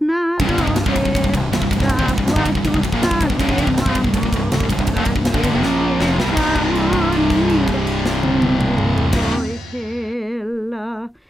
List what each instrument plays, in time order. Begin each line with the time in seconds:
0.40 fingered electric bass C1, distorted electric guitar C2 G2, kick, ride
0.49 fingered electric bass G1, distorted electric guitar G2 D3, kick
0.58 fingered electric bass F1, distorted electric guitar F2 C3, kick, ride
0.67 fingered electric bass C1, distorted electric guitar C2 G2, kick
0.76 snare, ride
0.86 fingered electric bass C1, distorted electric guitar C2 G2, kick
0.96 fingered electric bass C1, distorted electric guitar C2 G2, kick, ride
1.05 fingered electric bass C1, distorted electric guitar C2 G2, kick
1.15 fingered electric bass C1, distorted electric guitar C2 G2, kick, ride
1.24 fingered electric bass C1, distorted electric guitar C2 G2, kick
1.33 fingered electric bass C1, distorted electric guitar C2 G2, kick, ride
1.52 fingered electric bass C1, distorted electric guitar C2 G2, snare, ride
1.62 fingered electric bass C1, distorted electric guitar C2 G2, kick
1.71 fingered electric bass C1, distorted electric guitar C2 G2, kick, ride
1.80 fingered electric bass C1, distorted electric guitar C2 G2, kick, snare
1.89 kick, ride
1.99 fingered electric bass D#1, distorted electric guitar D#2 A#2, kick
2.08 fingered electric bass C1, distorted electric guitar C2 G2, kick, ride
2.18 fingered electric bass C1, distorted electric guitar C2 G2, kick
2.28 snare, ride
2.36 fingered electric bass G1, distorted electric guitar G2 D3, kick
2.46 fingered electric bass C1, distorted electric guitar C2 G2, kick, ride
2.55 fingered electric bass C1, distorted electric guitar C2 G2, kick
2.65 fingered electric bass C1, distorted electric guitar C2 G2, kick, ride
2.74 fingered electric bass C1, distorted electric guitar C2 G2, kick
2.83 fingered electric bass C1, distorted electric guitar C2 G2, kick, ride
2.92 fingered electric bass A#1, distorted electric guitar A#2 F3, kick
3.02 fingered electric bass C1, distorted electric guitar C2 G2, snare, ride
3.11 fingered electric bass C1, distorted electric guitar C2 G2, kick
3.21 fingered electric bass C1, distorted electric guitar C2 G2, kick, ride
3.30 fingered electric bass C1, distorted electric guitar C2 G2, kick
3.39 fingered electric bass C1, distorted electric guitar C2 G2, kick, ride
3.48 fingered electric bass G1, distorted electric guitar G2 D3, kick
3.58 fingered electric bass F1, distorted electric guitar F2 C3, kick, ride
3.67 fingered electric bass C1, distorted electric guitar C2 G2, kick
3.78 snare, ride
3.86 fingered electric bass C1, distorted electric guitar C2 G2, kick
3.95 fingered electric bass C1, distorted electric guitar C2 G2, kick, ride
4.04 fingered electric bass C1, distorted electric guitar C2 G2, kick
4.14 fingered electric bass C1, distorted electric guitar C2 G2, kick, ride
4.23 fingered electric bass C1, distorted electric guitar C2 G2, kick
4.32 fingered electric bass C1, distorted electric guitar C2, kick, ride
4.36 distorted electric guitar G2
4.51 fingered electric bass C1, distorted electric guitar C2 G2, snare, ride
4.60 fingered electric bass C1, distorted electric guitar C2, kick
4.65 distorted electric guitar G2
4.69 fingered electric bass C1, distorted electric guitar C2 G2, kick, ride
4.78 fingered electric bass C1, distorted electric guitar C2 G2, kick
4.87 kick, ride
4.96 fingered electric bass D#1, distorted electric guitar D#2 A#2, kick
5.05 fingered electric bass C1, distorted electric guitar C2 G2, kick, ride
5.16 fingered electric bass C1, distorted electric guitar C2 G2, kick
5.25 snare, ride
5.34 fingered electric bass G1, distorted electric guitar G2 D3, kick
5.43 fingered electric bass G1, distorted electric guitar G2 D3, kick, ride
5.54 fingered electric bass F1, distorted electric guitar F2 C3
5.63 fingered electric bass A#1, distorted electric guitar A#2 F3 A#3, snare
6.00 fingered electric bass F1, distorted electric guitar F2 C3 F3, snare
6.18 fingered electric bass C2, distorted electric guitar C3 G3, snare
6.27 fingered electric bass C1, distorted electric guitar C2 G2
6.35 fingered electric bass C1, distorted electric guitar C2 G2 C3, kick, crash
6.56 kick, crash
6.75 crash
6.93 kick, crash
7.12 crash
7.30 kick, crash
7.50 crash
7.68 kick, crash
7.87 crash
8.06 snare
8.23 high tom
8.42 high tom
8.61 mid tom
8.78 mid tom
8.98 floor tom
9.13 fingered electric bass C1, distorted electric guitar C2 G2, kick, snare, crash
9.17 distorted electric guitar C3